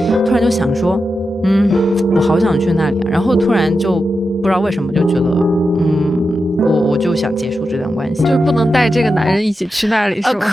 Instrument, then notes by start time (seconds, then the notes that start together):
tine electric piano
Already playing: F3 D#4 G4 G#4 A#4 C5 F5
0.09 A3 G4 B4
0.14 C5
1.71 G3 F4 A4
1.76 A#4
2.10 G3 F4 A4
2.16 A#4
3.32 G3 F4 A4
3.38 A#4
4.96 F3 D#4 G4
5.02 G#4
5.35 F3 D#4 G4
5.41 G#4
6.59 A3 G4 B4
6.64 C5
8.19 D#3 C#4 F#4
8.24 F5
9.03 F#5
9.27 A#5